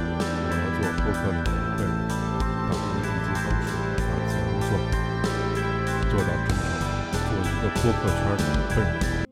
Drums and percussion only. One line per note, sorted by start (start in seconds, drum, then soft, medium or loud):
0.20 snare medium
0.20 closed hi-hat medium
0.51 closed hi-hat soft
0.83 closed hi-hat medium
0.98 kick medium
1.14 closed hi-hat soft
1.46 kick medium
1.46 closed hi-hat medium
1.78 closed hi-hat soft
2.09 closed hi-hat medium
2.40 kick medium
2.40 closed hi-hat soft
2.72 snare medium
2.72 closed hi-hat medium
3.03 closed hi-hat soft
3.35 closed hi-hat medium
3.51 kick medium
3.67 snare soft
3.67 closed hi-hat soft
3.98 kick medium
3.98 closed hi-hat medium
4.30 closed hi-hat soft
4.61 closed hi-hat medium
4.92 kick medium
4.92 closed hi-hat soft
5.24 snare medium
5.24 closed hi-hat medium
5.55 closed hi-hat soft
5.87 closed hi-hat medium
6.03 kick medium
6.18 closed hi-hat soft
6.49 kick medium
6.49 snare soft
6.49 crash loud
6.81 closed hi-hat medium
7.13 snare soft
7.13 closed hi-hat medium
7.44 closed hi-hat medium
7.75 snare medium
7.75 closed hi-hat medium
8.07 closed hi-hat medium
8.39 snare medium
8.39 closed hi-hat medium
8.54 kick medium
8.70 closed hi-hat medium
9.01 kick medium
9.01 snare medium
9.01 closed hi-hat medium